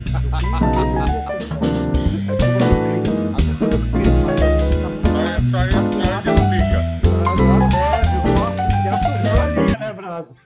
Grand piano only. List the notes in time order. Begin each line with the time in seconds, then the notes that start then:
0.43 B5
0.60 C#3 F#3 B3 D#4 A5
0.76 A#5
0.96 G#5
1.09 F#5
1.29 D5
1.61 C3 F3 A#3 D4
2.29 C5
2.42 D5
2.60 E3 A3 D4 F#4 B4
3.06 E3 G#3 A#3 D#4
3.60 E3 G#3 A#3 D#4
3.93 D#3 G#3 C#4 F4
4.05 D#3 G#3 C#4 F4
4.28 C#5
4.41 D#5
4.61 B4
5.04 G#3 B3 D4 F4
5.72 G#3 B3 D4 F4
6.26 E3 A3 D4 G4 E5
6.41 F#5
6.60 E5
7.04 G3 C4 F4 A4
7.26 C6
7.37 G3 C4 F4 A4 B5
7.61 G#5
7.68 G#5
7.73 A5
7.93 F5
8.06 G5
8.24 E3 A3 D4 G4 B4
8.39 D5
8.59 F#5
8.73 G5
8.92 F#5
9.05 F5
9.25 D#5
9.38 D5
9.56 E3 G3 A#3 C#4 C#5